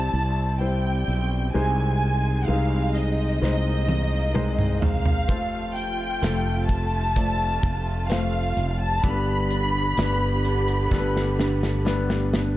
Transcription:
0.00 0.60 G3 medium
0.00 1.50 G3 medium
0.00 0.60 C4 medium
0.00 5.25 C4 medium
0.00 0.13 E4 soft
0.00 0.61 E4 medium
0.00 1.50 E4 medium
0.00 1.54 G4 medium
0.00 0.61 C5 medium
0.00 0.56 A5 medium
0.14 1.03 C2 medium
0.14 1.06 E4 soft
0.60 1.49 G3 medium
0.60 1.50 C4 medium
0.60 2.01 C4 soft
0.60 1.50 E4 soft
0.60 1.50 C5 medium
0.60 1.50 G5 medium
1.08 1.51 B1 medium
1.08 1.64 E4 medium
1.53 2.44 C2 medium
1.53 5.29 C3 medium
1.53 2.91 C3 medium
1.53 3.39 G#3 medium
1.53 2.43 G#3 medium
1.53 2.44 C4 medium
1.53 5.25 D#4 medium
1.53 2.44 D#4 medium
1.53 2.47 G#4 medium
1.53 2.44 C5 medium
1.53 2.48 G#5 medium
2.01 2.94 C4 soft
2.47 3.38 C2 medium
2.47 3.37 G#3 medium
2.47 3.37 C4 medium
2.47 3.37 D#4 medium
2.47 5.29 G#4 medium
2.47 3.38 C5 medium
2.47 2.94 F5 medium
2.94 3.88 C4 medium
2.94 4.82 D#5 medium
3.41 5.29 C2 medium
3.41 4.34 G#3 medium
3.41 4.31 G#3 medium
3.41 5.27 A#3 medium
3.41 4.31 C4 medium
3.41 4.31 D#4 medium
3.41 4.31 C5 medium
3.41 snare soft
3.88 4.82 C4 medium
3.88 high tom medium
4.34 5.24 G#3 medium
4.34 5.38 G#3 soft
4.34 5.24 C4 medium
4.34 5.24 D#4 medium
4.34 5.25 C5 medium
4.34 mid tom medium
4.59 mid tom medium
4.81 5.76 C4 medium
4.81 5.75 F5 medium
4.81 floor tom medium
5.06 floor tom medium
5.27 6.19 F1 medium
5.27 9.03 F2 medium
5.27 8.99 C3 medium
5.27 9.00 A3 medium
5.27 6.18 A3 medium
5.27 6.18 C4 medium
5.27 7.14 F4 medium
5.27 6.18 F4 medium
5.27 6.21 A4 medium
5.27 6.18 C5 medium
5.27 kick medium
5.27 closed hi-hat medium
5.74 6.68 C4 medium
5.74 6.65 G5 medium
5.74 closed hi-hat medium
6.22 7.60 F1 medium
6.22 7.12 A3 medium
6.22 7.12 C4 medium
6.22 7.12 F4 medium
6.22 9.04 A4 medium
6.22 7.12 C5 medium
6.22 snare medium
6.22 closed hi-hat medium
6.67 7.62 C4 medium
6.67 8.05 A5 medium
6.67 kick medium
6.67 closed hi-hat medium
7.16 8.05 A3 medium
7.16 8.09 A3 medium
7.16 8.05 C4 medium
7.16 8.06 F4 medium
7.16 9.03 F4 medium
7.16 8.06 D5 medium
7.16 kick medium
7.16 closed hi-hat medium
7.63 8.53 F1 medium
7.63 8.56 C4 medium
7.63 kick medium
7.63 closed hi-hat medium
8.08 8.99 A3 medium
8.08 9.13 A3 medium
8.08 8.99 C4 medium
8.08 8.99 F4 medium
8.08 8.99 C5 medium
8.08 8.80 F5 medium
8.08 snare medium
8.08 closed hi-hat medium
8.57 9.01 F1 medium
8.57 9.14 C4 medium
8.57 closed hi-hat medium
8.80 9.02 A5 medium
9.03 9.94 G1 medium
9.03 10.41 G2 medium
9.03 12.57 G2 medium
9.03 12.57 D3 medium
9.03 9.93 G3 medium
9.03 12.57 B3 medium
9.03 9.93 B3 medium
9.03 9.93 D4 medium
9.03 12.57 G4 medium
9.03 9.98 G4 medium
9.03 9.11 A4 medium
9.03 11.85 B5 loud
9.03 kick medium
9.03 closed hi-hat medium
9.11 9.97 B4 medium
9.50 10.44 D4 medium
9.50 closed hi-hat medium
9.97 10.88 G1 medium
9.97 10.87 G3 medium
9.97 10.87 B3 medium
9.97 10.87 D4 medium
9.97 12.57 G4 medium
9.97 10.87 B4 medium
9.97 snare medium
9.97 closed hi-hat medium
10.45 11.38 D4 medium
10.45 closed hi-hat medium
10.68 closed hi-hat soft
10.91 12.57 G1 medium
10.91 11.80 G3 medium
10.91 11.80 B3 medium
10.91 11.85 B3 medium
10.91 11.81 D4 medium
10.91 10.98 A4 medium
10.91 kick medium
10.91 snare medium
10.98 11.84 B4 medium
11.16 snare soft
11.39 12.32 D4 medium
11.39 snare medium
11.63 snare medium
11.85 12.57 G3 medium
11.85 12.57 B3 medium
11.85 12.57 D4 medium
11.85 12.57 B4 medium
11.85 snare medium
12.10 snare medium
12.33 12.57 D4 medium
12.33 snare medium

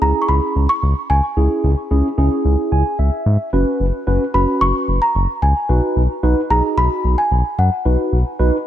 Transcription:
0.02 0.13 C#2 loud
0.02 0.66 C#4 medium
0.02 0.66 E4 medium
0.02 0.66 G#4 medium
0.02 0.22 A#5 medium
0.22 0.29 C#6 medium
0.28 0.40 C#2 loud
0.28 0.66 B5 loud
0.56 0.67 C#2 medium
0.69 1.11 C#6 loud
0.83 0.94 C#2 loud
1.10 1.21 C#2 medium
1.10 2.14 G#5 medium
1.37 1.48 C#2 loud
1.37 1.69 C#4 medium
1.37 1.69 E4 medium
1.37 1.69 G#4 medium
1.64 1.75 C#2 loud
1.91 2.02 C#2 medium
1.91 2.07 C#4 medium
1.91 2.07 E4 medium
1.91 2.07 G#4 medium
2.18 2.29 C#2 loud
2.18 2.82 C#4 medium
2.18 2.82 E4 medium
2.18 2.82 G#4 medium
2.45 2.56 C#2 loud
2.72 2.84 C#2 medium
2.72 2.97 G#5 medium
2.99 3.11 C#2 medium
2.99 3.49 E5 medium
3.26 3.38 G#2 loud
3.53 3.65 F#1 loud
3.53 3.85 C#4 medium
3.53 3.85 F#4 medium
3.53 3.85 B4 medium
3.80 3.92 F#1 loud
4.07 4.19 F#1 medium
4.07 4.23 C#4 medium
4.07 4.23 F#4 medium
4.07 4.23 B4 medium
4.34 4.46 F#1 loud
4.34 4.98 C#4 medium
4.34 4.98 F#4 medium
4.34 4.98 B4 medium
4.34 4.62 B5 medium
4.61 4.73 F#1 loud
4.61 5.03 C#6 loud
4.88 5.00 F#1 loud
5.02 5.44 A#5 medium
5.15 5.27 F#1 loud
5.42 5.54 C#2 loud
5.42 5.67 G#5 medium
5.69 5.81 B1 loud
5.69 6.01 D#4 medium
5.69 6.01 F#4 medium
5.69 6.01 B4 medium
5.96 6.08 B1 loud
6.23 6.35 B1 loud
6.23 6.39 D#4 medium
6.23 6.39 F#4 medium
6.23 6.39 B4 loud
6.50 6.62 B1 loud
6.50 7.14 D#4 medium
6.50 7.14 F#4 medium
6.50 7.14 G#4 medium
6.50 6.76 A#5 loud
6.77 6.89 B1 loud
6.77 7.19 B5 loud
7.04 7.16 B1 loud
7.18 7.60 G#5 medium
7.31 7.43 B1 medium
7.59 7.70 F#2 medium
7.59 7.84 F#5 medium
7.85 7.97 B1 loud
7.85 8.17 D#4 medium
7.85 8.17 F#4 medium
7.85 8.18 B4 medium
8.13 8.24 B1 loud
8.40 8.51 B1 loud
8.40 8.56 D#4 medium
8.40 8.56 F#4 medium
8.40 8.56 B4 loud

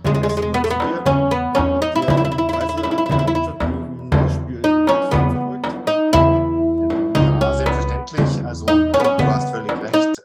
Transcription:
0.05 0.82 E2 medium
0.05 0.13 G#3 medium
0.05 darbuka dum medium
0.05 frame drum medium
0.14 0.21 G#3 medium
0.23 0.28 G#3 medium
0.29 0.36 G#3 medium
0.37 0.41 G#3 medium
0.42 0.50 G#3 soft
0.54 0.63 B3 medium
0.64 0.70 A3 medium
0.70 1.08 B3 medium
0.80 darbuka tek medium
0.80 frame drum medium
1.06 1.45 E2 medium
1.06 1.30 C#4 medium
1.06 darbuka dum medium
1.06 frame drum medium
1.31 1.58 B3 medium
1.55 1.97 E2 medium
1.55 1.81 C#4 medium
1.55 darbuka tek medium
1.55 frame drum medium
1.82 1.95 D#4 medium
1.96 2.01 E4 medium
1.96 darbuka ka soft
2.02 2.09 E4 medium
2.08 2.86 E2 medium
2.08 2.16 E4 medium
2.08 frame drum medium
2.08 darbuka dum medium
2.17 2.23 E4 medium
2.17 darbuka ka soft
2.25 2.30 E4 medium
2.32 2.37 E4 soft
2.38 2.47 E4 medium
2.47 2.52 E4 soft
2.47 darbuka ka soft
2.53 2.59 E4 medium
2.61 2.68 E4 soft
2.69 2.76 E4 medium
2.69 darbuka ka soft
2.77 2.82 E4 soft
2.83 2.90 E4 medium
2.83 frame drum medium
2.91 2.97 E4 soft
2.98 3.05 E4 medium
3.06 3.11 E4 soft
3.06 darbuka dum medium
3.10 3.49 E2 medium
3.10 3.18 E4 medium
3.10 frame drum medium
3.19 3.26 E4 medium
3.19 darbuka ka soft
3.27 3.34 E4 medium
3.35 3.44 E4 medium
3.35 darbuka ka soft
3.60 3.99 E2 medium
3.60 darbuka tek medium
3.60 frame drum medium
3.74 darbuka ka soft
3.99 darbuka ka soft
4.12 4.89 E2 medium
4.12 frame drum medium
4.12 darbuka dum medium
4.64 4.87 D#4 medium
4.75 darbuka ka soft
4.87 5.14 C#4 medium
4.87 darbuka tek medium
4.87 frame drum medium
5.11 5.33 E2 medium
5.11 5.91 B3 medium
5.11 darbuka dum medium
5.11 frame drum medium
5.64 darbuka tek medium
5.64 frame drum medium
5.76 darbuka ka soft
5.87 6.13 D#4 medium
6.13 6.91 E2 medium
6.13 7.15 E4 loud
6.13 darbuka dum medium
6.13 frame drum medium
6.78 darbuka ka soft
6.90 frame drum medium
7.15 7.93 C#2 medium
7.15 7.41 D#4 medium
7.15 frame drum medium
7.15 darbuka dum medium
7.41 7.67 C#4 medium
7.66 8.02 B3 medium
7.66 darbuka tek medium
7.66 frame drum medium
7.80 darbuka ka soft
8.18 8.95 E2 medium
8.18 frame drum medium
8.18 darbuka dum medium
8.68 8.93 D#4 medium
8.81 darbuka ka soft
8.94 9.00 C#4 medium
8.94 frame drum medium
9.00 9.06 B3 medium
9.04 9.18 C#4 medium
9.18 9.38 E2 medium
9.18 9.97 B3 medium
9.18 darbuka dum medium
9.18 frame drum medium
9.69 darbuka tek medium
9.69 frame drum medium
9.81 darbuka ka soft
9.94 10.15 D#4 medium

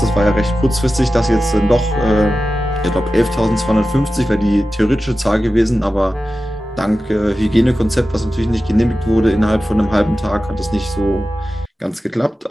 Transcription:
0.00 6.59 A1 medium
0.00 0.69 F3 loud
0.00 6.59 F5 medium
0.95 1.93 E3 loud
1.91 2.86 D3 medium
2.84 4.72 F3 medium
6.12 6.61 D3 medium
6.60 11.65 A1 medium
6.60 11.65 E2 medium
6.60 8.49 C3 medium
8.48 9.40 D3 medium
9.38 10.31 E3 medium
10.32 11.65 E3 medium

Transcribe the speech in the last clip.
Das war ja recht kurzfristig, dass jetzt dann doch, äh, ich glaube, 11.250 wäre die theoretische Zahl gewesen, aber dank äh, Hygienekonzept, was natürlich nicht genehmigt wurde, innerhalb von einem halben Tag hat das nicht so ganz geklappt.